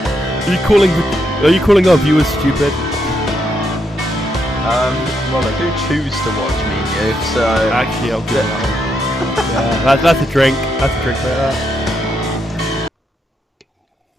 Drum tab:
HH |xxxxxx|xxxxxx|xxxxxx|xxxxxx|
SD |---o--|---o--|---o--|---o--|
BD |o--o--|o--o--|o--o--|o--o--|

HH |xxxxxx|xxxxxx|
SD |---o--|---o--|
BD |o--o--|o--o--|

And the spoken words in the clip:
you calling the, Are you calling our viewers stupid? Um, well, they do choose to watch me and you, so Actually, I'll give you that one. yeah, that's that's a drink. That's a drink right there.